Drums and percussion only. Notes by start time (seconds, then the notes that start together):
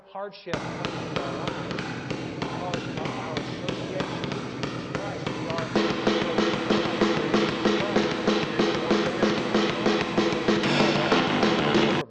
0.53 kick, open hi-hat
0.85 kick, open hi-hat
1.16 kick, open hi-hat
1.47 kick, open hi-hat
1.71 kick
1.78 kick, open hi-hat
2.10 kick, open hi-hat
2.42 kick, open hi-hat
2.73 kick, open hi-hat
2.97 kick
3.05 kick, open hi-hat
3.37 kick, open hi-hat
3.68 kick, open hi-hat
4.00 kick, open hi-hat
4.24 kick
4.32 kick, open hi-hat
4.63 kick, open hi-hat
4.95 kick, open hi-hat
5.26 kick, open hi-hat
5.50 kick
5.58 kick, open hi-hat
5.75 snare
5.90 kick, open hi-hat
6.07 snare
6.22 kick, open hi-hat
6.38 snare
6.54 kick, open hi-hat
6.70 snare
6.77 kick
6.85 kick, open hi-hat
7.01 snare
7.17 kick, open hi-hat
7.34 snare
7.49 kick, open hi-hat
7.65 snare
7.80 kick, open hi-hat
7.96 snare
8.04 kick
8.11 kick, open hi-hat
8.27 snare
8.43 kick, open hi-hat
8.59 snare
8.75 kick, open hi-hat
8.91 snare
9.06 kick, open hi-hat
9.23 snare
9.30 kick
9.38 kick, open hi-hat
9.54 snare
9.69 kick, open hi-hat
9.86 snare
10.01 kick, open hi-hat
10.18 snare
10.32 kick, open hi-hat
10.48 snare
10.56 kick
10.63 kick, crash
10.80 snare
10.95 kick, open hi-hat
11.12 snare
11.20 kick
11.27 kick, open hi-hat
11.43 snare
11.58 kick, open hi-hat
11.74 snare
11.83 kick
11.90 kick, open hi-hat